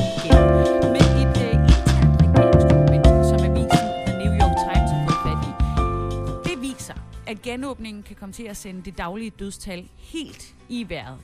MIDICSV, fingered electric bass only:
0, 0, Header, 1, 3, 480
1, 0, Start_track
1, 0, Key_signature, -1, "minor"
1, 0, Tempo, 680272
1, 231, Time_signature, 4, 2, 24, 8
1, 6444, End_track
2, 0, Start_track
2, 0, Title_t, "Fingered electric bass"
2, 0, Program_c, 0, 33
2, 233, Note_on_c, 0, 38, 107
2, 428, Note_off_c, 0, 38, 0
2, 719, Note_on_c, 0, 36, 87
2, 911, Note_off_c, 0, 36, 0
2, 1078, Note_on_c, 0, 38, 79
2, 1173, Note_off_c, 0, 38, 0
2, 1316, Note_on_c, 0, 36, 80
2, 1412, Note_off_c, 0, 36, 0
2, 1434, Note_on_c, 0, 38, 92
2, 1530, Note_off_c, 0, 38, 0
2, 1553, Note_on_c, 0, 40, 88
2, 1649, Note_off_c, 0, 40, 0
2, 1792, Note_on_c, 0, 38, 91
2, 1889, Note_off_c, 0, 38, 0
2, 1909, Note_on_c, 0, 50, 90
2, 2106, Note_off_c, 0, 50, 0
2, 2154, Note_on_c, 0, 38, 101
2, 2544, Note_off_c, 0, 38, 0
2, 2997, Note_on_c, 0, 40, 85
2, 3190, Note_off_c, 0, 40, 0
2, 3358, Note_on_c, 0, 38, 82
2, 3453, Note_off_c, 0, 38, 0
2, 3468, Note_on_c, 0, 50, 96
2, 3567, Note_off_c, 0, 50, 0
2, 3715, Note_on_c, 0, 38, 90
2, 3811, Note_off_c, 0, 38, 0
2, 3954, Note_on_c, 0, 38, 82
2, 4050, Note_off_c, 0, 38, 0
2, 4077, Note_on_c, 0, 31, 102
2, 4466, Note_off_c, 0, 31, 0
2, 4917, Note_on_c, 0, 33, 78
2, 5111, Note_off_c, 0, 33, 0
2, 5281, Note_on_c, 0, 31, 83
2, 5375, Note_off_c, 0, 31, 0
2, 5401, Note_on_c, 0, 43, 89
2, 5495, Note_off_c, 0, 43, 0
2, 5640, Note_on_c, 0, 36, 86
2, 5735, Note_off_c, 0, 36, 0
2, 5880, Note_on_c, 0, 38, 76
2, 5975, Note_off_c, 0, 38, 0
2, 6444, End_track
3, 0, Start_track
3, 0, Title_t, "Muted fingered electric bass strokes"
3, 1674, Note_on_c, 9, 29, 50
3, 1745, Note_off_c, 9, 29, 0
3, 2871, Note_on_c, 9, 29, 41
3, 2942, Note_off_c, 9, 29, 0
3, 3592, Note_on_c, 9, 29, 47
3, 3663, Note_off_c, 9, 29, 0
3, 4798, Note_on_c, 9, 29, 46
3, 4869, Note_off_c, 9, 29, 0
3, 6444, End_track
0, 0, End_of_file